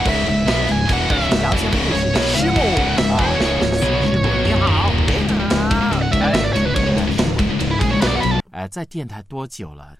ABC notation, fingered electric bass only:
X:1
M:4/4
L:1/8
Q:1/4=143
K:C#m
V:1 name="Fingered electric bass" clef=bass
C,,, C,,, B,,, C,,, E,,, C,,, C,,, E,,, | C,,, C,,, B,,, C,,, E,,, C,,, C,,, E,,, | C,,, C,,, B,,, C,,, B,,,2 D,,,2 | C,,, C,,, C,,,2 C,,, C,,, G,,, C,,, |
C,,, C,,, C,,,2 C,,, ^A,,, B,,, B,,, |]